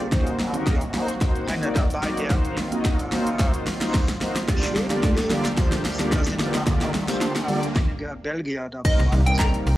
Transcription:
Already playing: analog synth pad C4
0.12 synth pluck D#3, analog synth pad D#3 F#3 A#3 F#4, analog polysynth A#3 D#4 F#4 C5, kick, snare, riser, shaker
0.27 closed hi-hat, shaker
0.39 synth pluck A#3, snare, open hi-hat, shaker
0.54 analog polysynth A#3 D#4 F#4 A#4, synth pluck C4, closed hi-hat, shaker
0.67 synth pluck D#4, kick, snare, shaker
0.81 closed hi-hat, shaker
0.94 analog polysynth A#3 D#4 F#4 C5, synth pluck A#3, snare, open hi-hat, shaker
1.08 closed hi-hat, shaker
1.21 analog polysynth A#3 D#4 F#4 C5, kick, snare, shaker
1.35 closed hi-hat, shaker
1.48 snare, open hi-hat, shaker
1.63 analog polysynth A#3 D#4 F#4 D5, closed hi-hat, shaker
1.76 synth pluck D#4, kick, snare, shaker
1.90 closed hi-hat, shaker
2.03 analog polysynth A#3 D#4 F#4 D5, snare, open hi-hat, shaker
2.17 closed hi-hat, shaker
2.30 synth pluck D#3, analog polysynth A#3 D#4 F#4 C5, analog synth pad F4, kick, snare, shaker
2.45 closed hi-hat, shaker
2.57 synth pluck A#3, snare, open hi-hat, shaker
2.72 analog polysynth A#3 D#4 F#4 D#5, synth pluck C4, closed hi-hat, shaker
2.85 synth pluck D#4, kick, snare, shaker
2.99 closed hi-hat, shaker
3.12 analog polysynth A#3 D#4 F#4 C5, synth pluck A#3, snare, open hi-hat, shaker
3.27 closed hi-hat, shaker
3.39 analog polysynth A#3 D#4 F#4 C5, kick, snare, shaker
3.54 closed hi-hat, shaker
3.67 snare, open hi-hat, shaker
3.81 analog polysynth A#3 D#4 F#4 C5, snare, closed hi-hat, shaker
3.94 synth pluck D#4, kick, snare, shaker
4.08 snare, closed hi-hat, shaker
4.21 analog polysynth A#3 D#4 F#4 C5, snare, open hi-hat, shaker
4.36 snare, closed hi-hat, shaker
4.48 analog synth pad D2 F3 G3 A#3 D4 G4, analog polysynth D3 A#3 F4 G4 D5, synth pluck D3, kick, snare, shaker
4.63 snare, closed hi-hat, shaker
4.76 synth pluck G3, snare, open hi-hat, shaker
4.90 analog polysynth D3 A#3 F4 G4 D5, synth pluck A#3, snare, closed hi-hat, shaker
5.03 synth pluck D4, kick, snare, shaker
5.18 snare, closed hi-hat, shaker
5.30 analog polysynth D3 A#3 F4 G4 D5, synth pluck G3, snare, open hi-hat, shaker
5.45 snare, closed hi-hat, shaker
5.57 analog polysynth D3 A#3 F4 G4 C5, kick, snare, shaker
5.72 snare, closed hi-hat, shaker
5.85 snare, open hi-hat, shaker
5.99 analog polysynth D3 A#3 F4 G4 D5, snare, closed hi-hat, shaker
6.12 synth pluck D4, kick, snare, shaker
6.27 snare, closed hi-hat, shaker
6.39 analog polysynth D3 A#3 F4 G4 D5, snare, open hi-hat, shaker
6.54 snare, closed hi-hat, shaker
6.66 analog polysynth D3 A#3 F4 G4 D5, synth pluck D3, kick, snare, shaker
6.81 snare, closed hi-hat, shaker
6.94 synth pluck G3, snare, open hi-hat, shaker
7.08 analog polysynth D3 A#3 F4 G4 C5, synth pluck A#3, snare, closed hi-hat, shaker
7.21 synth pluck D4, snare, shaker
7.36 snare, closed hi-hat, shaker
7.48 analog polysynth D3 A#3 F4 G4 D5, synth pluck G3, open hi-hat, shaker
7.63 closed hi-hat, shaker
7.76 kick, snare
8.84 analog polysynth G3 A#3 C4 D#4 A#4, digital synth lead D#5, kick, crash, impact, shaker
8.99 fm bass C2, closed hi-hat, shaker
9.12 fm bass C2, analog polysynth G3 A#3 C4 D#4 G4, open hi-hat, shaker
9.26 analog polysynth G3 A#3 C4 D#4 A#4, digital synth lead G5, closed hi-hat, shaker
9.39 digital synth lead A#5, kick, snare, clap, shaker
9.54 closed hi-hat, shaker
9.67 fm bass C2, open hi-hat, shaker

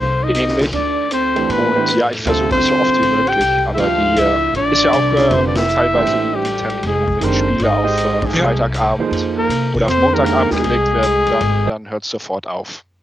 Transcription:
Already playing: upright bass C2, trumpet C5
0.23 trombone D#4, trumpet D#5
0.35 hi-hat pedal, ride
0.48 snare
0.59 snare, ride
0.72 upright bass D2, trombone D4, trumpet D5, ride
1.11 trombone C4, trumpet C5, hi-hat pedal, ride
1.35 grand piano E3 A3 D4 G4 C5, ride
1.49 upright bass A2, trombone B3, trumpet B4, ride
1.75 grand piano E3 A3 D4 G4 C5
1.88 hi-hat pedal, ride
2.13 ride
2.25 upright bass D2, grand piano D3 G3 C4 F4 C5, trombone A3, trumpet A4, ride
2.51 trombone C4, trumpet C5, kick, ride
2.65 hi-hat pedal
2.88 muted upright bass stroke
3.02 upright bass A1, ride
3.27 trombone G4, trumpet G5, ride
3.39 upright bass C2, hi-hat pedal, ride
3.73 trombone E4, trumpet E5
3.77 upright bass D2, grand piano F3 A3 D4 G4 C5, trombone F4, trumpet F5, ride
4.16 upright bass C#2, trombone E4, trumpet E5, hi-hat pedal, ride
4.53 upright bass A1, trombone D4, trumpet D5, ride
4.92 upright bass C2, hi-hat pedal, ride
5.17 snare, ride
5.30 upright bass F1, grand piano D3 G3 C4 F4 B4, trombone C4, ride
5.34 trumpet C5
5.47 trombone D4, trumpet D5
5.55 trombone E4, trumpet E5, snare, ride
5.69 hi-hat pedal
5.94 grand piano E3 A3 D4 G4 C5
6.07 upright bass A1, ride
6.33 trombone G3, trumpet G4
6.45 hi-hat pedal, ride
6.70 ride
6.83 upright bass F1, trombone G#3, trumpet G#4, ride
7.08 kick
7.21 upright bass F#1, grand piano D#3 G#3 D4 G4 A#4, trombone C4, trumpet C5, hi-hat pedal, ride
7.59 upright bass G#1, trombone D#4, trumpet D#5, ride
7.83 grand piano G#3 D#4 G4 C5 D#5
7.97 hi-hat pedal, ride
8.22 trombone G#3, kick, ride
8.26 trumpet G#4
8.35 upright bass C2
8.74 hi-hat pedal, ride
8.98 grand piano F3 A#3 D#4 G#4 C5, muted upright bass stroke
9.11 upright bass F2, ride
9.38 trombone A#3, trumpet A#4
9.49 upright bass C3, hi-hat pedal, ride
9.75 kick
9.88 upright bass F2, trombone C4, trumpet C5, ride
10.12 grand piano D#3 G#3 D4 G4 A#4, trombone A#3, trumpet A#4
10.26 hi-hat pedal, ride
10.50 upright bass D#2, trombone G#3, trumpet G#4, snare
10.63 upright bass C2, ride
11.03 hi-hat pedal, ride
11.27 upright bass D#2, ride
11.41 upright bass G#1, ride
11.66 grand piano F3 A#3 D#4

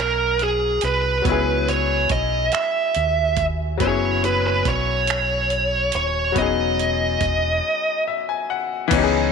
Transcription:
Already playing: fingered electric bass B1, grand piano F#3 B3 C#4 D#4 E4 G#4 C#5
0.00 lead electric guitar A#4
0.39 lead electric guitar G#4, closed hi-hat
0.81 fingered electric bass C2, lead electric guitar B4, closed hi-hat
1.22 fingered electric bass C#2, grand piano F#3 B3, kick, closed hi-hat
1.27 grand piano C#4 E4
1.32 grand piano G#4
1.68 lead electric guitar C#5, closed hi-hat
2.09 fingered electric bass B1, lead electric guitar D#5, kick, closed hi-hat
2.52 lead electric guitar E5, finger snap, closed hi-hat
2.95 fingered electric bass D#2, closed hi-hat
3.37 kick, closed hi-hat
3.77 fingered electric bass F#1, grand piano F#3 B3, lead electric guitar C#5, kick, closed hi-hat
3.82 grand piano C#4 E4
3.87 grand piano G#4
4.24 lead electric guitar B4, closed hi-hat
4.47 lead electric guitar B4
4.65 fingered electric bass B1, lead electric guitar C#5, kick, closed hi-hat
5.07 finger snap, closed hi-hat
5.50 closed hi-hat
5.92 fingered electric bass D#1, lead electric guitar C#5, closed hi-hat
6.32 fingered electric bass E1, grand piano F#3 B3, kick, closed hi-hat
6.37 grand piano C#4 D#4, lead electric guitar D#5
6.42 grand piano G#4
6.79 closed hi-hat
7.21 fingered electric bass E1, kick, closed hi-hat
8.07 grand piano E5
8.29 grand piano G#5
8.50 grand piano F#5
8.88 fingered electric bass C#2, grand piano E3 B3, kick, closed hi-hat, crash
8.93 grand piano C#4 D#4
8.97 grand piano G4
9.04 grand piano G#4

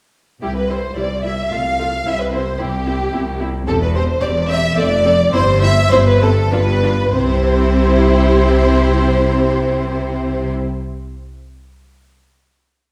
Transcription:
0.42 double bass section C2, cello section C2, viola section G3 E4, violin section G4
0.55 violin section B4
0.69 viola section G3 E4, violin section C5
0.96 cello section C2, double bass section C2, viola section G3 E4, violin section D5
1.24 viola section G3 E4, violin section E5
1.51 cello section C2, double bass section C2, viola section A3 F4, violin section F5
1.79 viola section A3 F4
2.06 cello section C2, double bass section C2, viola section C4 E4, violin section E5
2.20 violin section B4
2.33 viola section C4 E4, violin section C5
2.60 double bass section C2, cello section C2, viola section C4 E4, violin section G4
2.86 viola section C4 E4
3.13 double bass section C2, cello section C2, viola section C4 E4
3.40 viola section C4 E4
3.67 double bass section E1, cello section E2, viola section C4 G4, violin section A4
3.81 violin section B4
3.94 viola section C4 G4, violin section C5
4.21 double bass section E1, cello section E2, viola section C4 G4, violin section D5
4.49 viola section C4 G4, violin section E5
4.77 double bass section F1, cello section F2, viola section C4 A4, violin section D5
5.05 viola section C4 A4
5.33 double bass section G1, cello section G2, viola section C4 E4, violin section C5
5.62 viola section C4 E4, violin section E5
5.91 double bass section G1, cello section G2, viola section C4 E4, violin section C5
6.06 violin section B4
6.21 viola section C4 E4, violin section A4
6.52 double bass section G1, cello section G2, viola section D4 F4, violin section B4
6.83 viola section D4 F4
7.14 double bass section C2, cello section C3, violin section C4 C5, viola section E4 G4

